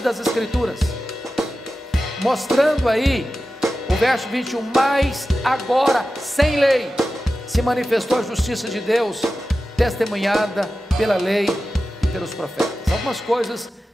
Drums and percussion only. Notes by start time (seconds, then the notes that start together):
0.25 snare, ride, tambourine
0.54 kick, ride
0.81 kick, ride
1.09 ride
1.25 snare
1.38 snare, ride, tambourine
1.66 snare, ride
1.94 kick, crash
2.21 ride
2.50 snare, ride, tambourine
2.65 snare
2.78 kick, ride
3.06 kick, ride
3.34 ride
3.62 snare, ride, tambourine
3.90 kick, snare, crash
4.46 ride
4.74 snare, ride, tambourine
5.02 kick, ride
5.30 kick, ride
5.59 ride
5.86 snare, ride, tambourine
6.15 snare, ride
6.41 kick, crash
6.70 ride
6.98 snare, ride, tambourine
7.14 snare
7.26 kick, ride
7.55 kick, ride
7.83 ride
7.99 snare
8.10 snare, ride, tambourine
8.39 kick, ride
8.67 ride
8.95 ride
9.22 snare, ride, tambourine
9.38 snare
9.50 kick, ride
9.78 kick, ride
10.06 ride
10.22 snare
10.34 snare, ride, tambourine
10.62 ride
10.91 kick, crash
11.19 ride
11.47 snare, ride, tambourine
11.75 kick, ride
12.03 kick, ride
12.32 ride
12.59 snare, ride, tambourine
12.87 kick, snare, crash
13.44 ride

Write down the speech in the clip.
das Escrituras, mostrando aí o verso 21, mas agora sem lei se manifestou a justiça de Deus, testemunhada pela lei e pelos profetas. Algumas coisas